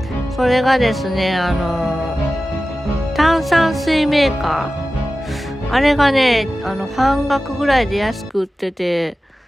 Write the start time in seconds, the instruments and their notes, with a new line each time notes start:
0.09 synth drone C#2, double bass section C#2, cello section C#3, violin section G#3 G#5 E6 F6, viola section C#4, ambient pad E4 C#5 G#5, french horn section C#5, taiko
0.28 taiko low-mid
0.44 double bass section C#2, cello section C#3, viola section C#4, violin section E4, taiko low-mid
0.62 cello section C#3, viola section C#4, violin section C#4
0.78 double bass section C#2, cello section C#3, violin section G#3, viola section C#4
0.96 cello section C#3, viola section C#4, violin section C#4, taiko low-mid
1.13 double bass section C#2, cello section C#3, viola section C#4, violin section E4
1.31 cello section C#3, violin section C#4, viola section C#4
1.47 double bass section C#2, cello section C#3, violin section G#3, viola section C#4, french horn section E5, taiko
1.66 taiko low-mid
1.82 double bass section C#2, cello section C#3, viola section C#4, violin section E4
2.00 cello section C#3, viola section C#4, violin section C#4, taiko low-mid
2.17 double bass section C#2, cello section C#3, violin section G#3, viola section C#4, french horn section E5, taiko
2.34 taiko low-mid
2.51 double bass section C#2, cello section C#3, viola section C#4, violin section E4, taiko low-mid
2.68 cello section C#3, violin section C#4, viola section C#4
2.85 double bass section C#2, synth drone C#2, cello section C#3, violin section G#3 G#5, viola section C#4, ambient pad E4 G#5, french horn section C#5, taiko
3.03 taiko low-mid
3.20 double bass section C#2, cello section C#3, viola section C#4, violin section E4, taiko low-mid
3.37 cello section C#3, violin section C#4, viola section C#4
3.54 double bass section C#2, cello section C#3, violin section G#3, viola section C#4
3.72 cello section C#3, violin section C#4, viola section C#4, taiko low-mid
3.89 double bass section C#2, cello section C#3, viola section C#4, violin section E4
4.07 cello section C#3, viola section C#4, violin section C#4
4.23 double bass section C#2, cello section C#3, violin section G#3, viola section C#4, harp D5 D6, french horn section E5, taiko
4.41 taiko low-mid
4.58 double bass section C#2, cello section C#3, viola section C#4, violin section E4
4.76 cello section C#3, viola section C#4, violin section C#4, taiko low-mid
4.91 double bass section C#2, cello section C#3, violin section G#3, viola section C#4, french horn section E5, taiko
5.10 taiko low-mid
5.27 double bass section C#2, cello section C#3, viola section C#4, violin section E4, french horn section G#4, taiko low-mid
5.44 cello section C#3, violin section C#4, viola section C#4
5.61 synth drone A1, double bass section A1, cello section A2, violin section A3 A5 E6, viola section C#4, french horn section A4, ambient pad A5, taiko
5.78 taiko low-mid
5.96 double bass section A1, cello section A2, viola section C#4, violin section E4, taiko low-mid
6.13 cello section A2, violin section C#4, viola section C#4
6.30 double bass section A1, cello section A2, violin section A3 A6, viola section C#4
6.47 cello section A2, violin section C#4, viola section C#4, taiko low-mid
6.65 double bass section A1, cello section A2, viola section C#4, violin section E4
6.82 cello section A2, violin section C#4, viola section C#4
6.99 double bass section A1, cello section A2, violin section A3, viola section C#4, french horn section C#5, taiko
7.17 taiko low-mid
7.33 double bass section A1, cello section A2, viola section C#4, violin section E4
7.50 cello section A2, violin section C#4, viola section C#4, taiko low-mid
7.68 double bass section A1, cello section A2, violin section A3, viola section C#4, taiko
7.86 taiko low-mid
8.02 double bass section A1, cello section A2, viola section C#4, violin section E4, harp E5 E6, taiko low-mid
8.20 cello section A2, violin section C#4, viola section C#4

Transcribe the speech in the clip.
それがですね、あの、炭酸水メーカー。あれがね、あの、半額ぐらいで安く売ってて、